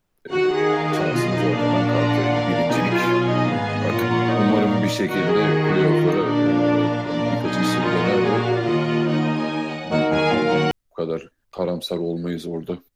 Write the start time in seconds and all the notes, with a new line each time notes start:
0.32 D#2 D#3 F#4 A#4 F#5
0.52 G#4
0.72 D#5 F5
0.92 F#4 D#5
1.12 B1 B2 F4 G#4 F5
1.32 D#4
1.53 A#1 A#2 D4 A#4 D5 F5
1.74 F#4
1.93 F4 D5 A#5
2.13 F#5
2.33 A#4 D5 F5
2.70 B1 B2 D#4 G#4 B4 G#5
2.90 F4
3.10 G#4 C#5 G#5
3.29 D#4 D#5
3.49 G#1 G#2 B3 F5 G#5
3.70 D#5
3.88 A#1 A#2 F4 A#4 C#5 F#5
4.28 D#4
4.67 A#1 A#2 A#4 D5 F5
5.07 D#2 D#3 F#4 A#4 D#5
5.28 F#4 G#4 A#4 F#5
5.48 F#4 A#4 D#5
5.68 F#4 A#4 F#5
5.88 F4 F#4 A#4 D#5
6.07 D#4 F#4 A#4 F#5
6.27 A#1 A#2 D4 A#4 D5
6.47 A#4 D5 F5
6.66 A#4 D5
6.86 A#4 D5 F5
7.05 A#4 D5
7.25 A#4 D5 F5
7.44 B1 B2 D#4 G#4 D#5 G#5
7.84 A#1 A#2 F4 A#4 D#5 F#5
8.04 F#4
8.24 A#1 A#2 G#4 A#4 D5 F5
8.36 F#4
8.56 F4
8.65 D#2 F4 A#4 D#5 F#5
9.07 D#4 A#4 D#5 F#5
9.29 G#5
9.71 F#5
9.90 D#2 F#3 A#3 D#4 F#4 A#4 F#5 A#5
10.11 D#2 F#3 A#3 G#4 G#5
10.31 D#2 F#3 A#3 C#4 F4 F5
10.51 D#2 F#3 A#3 F#4 F#5